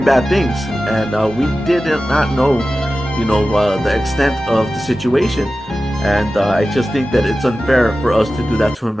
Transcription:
0.00 0.68 C#2 loud
0.00 0.67 C#3 loud
0.00 0.67 F3 medium
0.00 0.68 G#3 medium
0.00 0.68 C#4 medium
0.00 0.68 F4 medium
0.00 0.69 F4 medium
0.00 0.68 G#4 medium
0.00 1.89 F5 loud
0.00 0.25 A#5 loud
0.25 0.46 G#5 loud
0.49 0.70 G5 loud
0.69 1.38 G#1 medium
0.69 1.38 G#1 loud
0.69 1.38 G#2 loud
0.69 1.37 C#3 medium
0.69 1.37 F3 medium
0.69 1.38 G#3 medium
0.69 1.38 C#4 medium
0.69 1.38 F4 medium
0.69 1.39 F4 medium
0.69 1.38 G#4 medium
0.69 0.95 F5 loud
0.96 1.06 G#5 loud
1.20 1.43 G5 medium
1.41 1.61 C#2 loud
1.41 1.61 C#3 medium
1.41 1.61 F3 medium
1.41 1.61 G#3 medium
1.41 1.61 C#4 medium
1.41 1.61 F4 medium
1.41 1.62 F4 medium
1.41 1.62 G#4 loud
1.41 1.52 F5 loud
1.65 1.88 B1 medium
1.65 1.87 E5 loud
1.71 1.77 A#1 medium
1.77 1.83 B1 medium
1.82 1.89 C2 medium
1.82 2.55 C#3 loud
1.87 2.55 C#2 loud
1.87 2.56 C#2 loud
1.87 2.55 A#3 medium
1.87 2.56 C4 medium
1.87 2.56 F4 medium
1.87 2.56 A#4 loud
1.87 2.11 F5 medium
1.87 2.37 C#6 loud
2.12 2.34 G5 loud
2.35 2.46 F5 loud
2.35 3.79 C6 loud
2.56 3.26 C#2 loud
2.56 3.26 C#2 medium
2.56 2.58 C#3 medium
2.56 3.26 C#3 medium
2.56 3.26 A#3 medium
2.56 3.27 C4 medium
2.56 3.27 A#4 loud
2.56 2.84 E5 loud
2.61 3.27 F4 medium
2.82 3.07 F5 loud
3.06 3.28 G5 medium
3.29 3.50 C#2 loud
3.29 3.50 C#3 medium
3.29 3.50 A#3 medium
3.29 3.50 C4 medium
3.29 3.50 C#4 medium
3.29 3.50 F4 medium
3.29 3.50 A#4 loud
3.29 3.40 G#5 loud
3.52 4.92 G5 loud
3.76 4.45 C2 loud
3.76 4.45 C2 medium
3.76 4.45 C3 loud
3.76 4.44 E3 medium
3.76 4.45 G3 medium
3.76 4.45 C4 medium
3.76 4.46 C4 medium
3.76 4.45 E4 medium
3.76 4.46 G4 loud
3.76 4.46 G4 medium
3.76 5.45 A#5 loud
4.47 5.17 G1 loud
4.47 5.17 G1 medium
4.47 5.18 G2 medium
4.47 5.17 E3 medium
4.47 5.17 G3 medium
4.47 5.17 C4 medium
4.47 5.18 C4 medium
4.47 5.17 E4 medium
4.47 5.17 G4 medium
4.47 5.19 G4 medium
5.21 5.41 C2 loud
5.21 5.41 C2 medium
5.21 5.41 C3 medium
5.21 5.41 E3 medium
5.21 5.41 G3 medium
5.21 5.41 C4 medium
5.21 5.41 E4 medium
5.21 5.41 G4 medium
5.21 5.43 C6 loud
5.45 5.70 A#5 loud
5.67 6.37 C#2 loud
5.67 6.37 C#2 medium
5.67 6.37 C#3 medium
5.67 6.36 F3 medium
5.67 6.37 G#3 medium
5.67 6.37 C#4 medium
5.67 6.38 C#4 medium
5.67 6.37 F4 medium
5.67 6.37 G#4 loud
5.67 7.60 G#5 loud
5.67 5.94 G#5 loud
5.72 6.38 G#4 medium
5.94 6.18 C6 loud
6.17 6.39 A#5 loud
6.38 7.08 G#1 loud
6.38 7.08 G#1 medium
6.38 7.08 G#2 medium
6.38 7.07 F3 medium
6.38 7.08 G#3 medium
6.38 7.08 C#4 medium
6.38 7.08 F4 medium
6.38 7.08 G#4 medium
6.38 7.09 G#4 medium
6.38 6.51 G#5 medium
6.64 6.86 G5 loud
6.88 6.99 F5 medium
7.11 7.32 C#2 loud
7.11 7.31 C#3 medium
7.11 7.31 F3 medium
7.11 7.32 G#3 medium
7.11 7.32 C#4 medium
7.11 7.32 F4 medium
7.11 7.32 G#4 medium
7.11 7.36 G#5 loud
7.36 7.46 G5 medium
7.58 8.26 D2 loud
7.58 8.26 D3 loud
7.58 8.26 A#3 medium
7.58 8.27 C4 medium
7.58 8.27 D4 medium
7.58 8.27 F4 medium
7.58 8.27 A#4 medium
7.58 8.03 F5 medium
7.58 8.08 A#5 loud
8.06 8.76 C6 loud
8.28 8.76 D2 loud
8.28 8.29 D3 medium
8.28 8.76 D3 medium
8.28 8.76 A#3 medium
8.28 8.76 C4 medium
8.28 8.76 D4 medium
8.28 8.76 A#4 loud
8.32 8.76 F4 medium

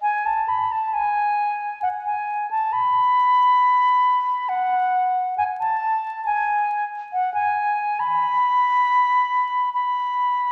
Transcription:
0.02 0.27 G#5 medium
0.26 0.50 A5 medium
0.48 0.73 B5 medium
0.72 0.95 A5 medium
0.94 1.82 G#5 medium
1.83 1.89 F#5 medium
2.05 2.49 G#5 medium
2.51 2.74 A5 medium
2.73 4.50 B5 medium
4.49 5.37 F#5 medium
5.38 5.44 G#5 medium
5.60 6.24 A5 medium
6.26 6.85 G#5 medium
7.13 7.33 F#5 medium
7.34 8.01 G#5 medium
8.00 9.73 B5 medium
9.73 10.52 B5 medium

